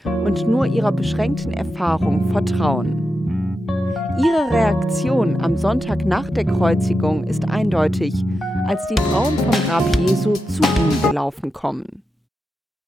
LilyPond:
<<
  \new Staff \with { instrumentName = "Tine electric piano" } { \time 4/4 \key ees \dorian \tempo 4 = 108 r1 | r2 r8 des''8 f''8 bes''8 | r1 | r2. ges''8 ees''8 |
r1 | }
  \new Staff \with { instrumentName = "Tine electric piano" } { \clef bass \time 4/4 \key ees \dorian <ees ges f' des''>2.~ <ees ges f' des''>8 <bes, ges aes f'>8~ | <bes, ges aes f'>2.~ <bes, ges aes f'>8 r8 | <ees ges f' des''>2.~ <ees ges f' des''>8 <bes, ges aes f'>8~ | <bes, ges aes f'>2.~ <bes, ges aes f'>8 r8 |
<des ges aes f'>16 r16 <aes f'>16 <des ges aes c'>8 r16 <des ges aes f'>4 r16 <aes bes>16 <des ges aes aes'>8 r16 <des ges aes aes'>16 | }
  \new Staff \with { instrumentName = "Fingered electric bass" } { \clef bass \time 4/4 \key ees \dorian ees,8 r8 c8. ees,8 r16 ees,8 r16 f,16 ges,8~ | ges,8. r16 ees8. ges,8 r16 ges,8 r16 ges,16 r8 | ees,8 r8 c8. ees,8 r16 ees,8 r16 ees,16 ges,8~ | ges,8. r16 ees8. ges,8 r16 ges,8 r16 ges,16 r8 |
ees,8. ees,16 r8 ees,16 r16 c16 r8 ges,8 r16 ees,8 | }
  \new DrumStaff \with { instrumentName = "Drums" } \drummode { \time 4/4 r4 r4 r4 r4 | r4 r4 r4 r4 | r4 r4 r4 r4 | r4 r4 r4 r4 |
<cymc bd>16 hh16 hh16 hh16 <hh sn>16 hh16 hho16 <hh bd>16 hh8 hh8 <hh sn>16 bd16 <hho sn>16 hh16 | }
>>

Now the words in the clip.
und nur ihrer beschränkten Erfahrung vertrauen. Ihre Reaktion am Sonntag nach der Kreuzigung ist eindeutig, als die Frauen vom Grab Jesu zu ihnen gelaufen kommen.